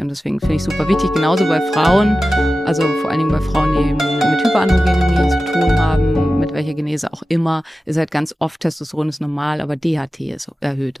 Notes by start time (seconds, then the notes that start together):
0.42 F#1 F#3
0.70 C#5
0.92 C#4 F#4 A4
1.16 F5
1.37 C#4 F#4 F#5
1.41 A4
1.73 G#5
1.85 C#2 F#5
1.89 F#3
2.22 F5
2.32 F#5
2.36 C#4 F#4 A4
2.81 C#4 F#4 A4 C#5
3.29 F#1 F#3
3.55 C#5
3.75 C#4 F#4 A4
4.00 F5
4.21 C#4 F#4 A4 F#5
4.45 F5
4.69 C#2 F#3 F#5
4.77 F#5
4.87 F#5
4.94 F#5
5.01 F#5
5.08 F#5
5.16 C#4 F#4 A4 F#5
5.23 F#5
5.31 F#5
5.40 F#5
5.47 F#5
5.53 F#5
5.61 F#5
5.67 G#1 C#4 F#4 A4 F#5
5.77 F#5
5.93 F#1
6.15 F#1 F#2 C#3 C#4 F#4 A4 F#5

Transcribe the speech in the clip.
Und deswegen finde ich super wichtig. Genauso bei Frauen, also vor allen Dingen bei Frauen, die eben mit Hyperandrogenemien zu tun haben, mit welcher Genese auch immer, ist halt ganz oft Testosteron ist normal, aber DHT ist erhöht.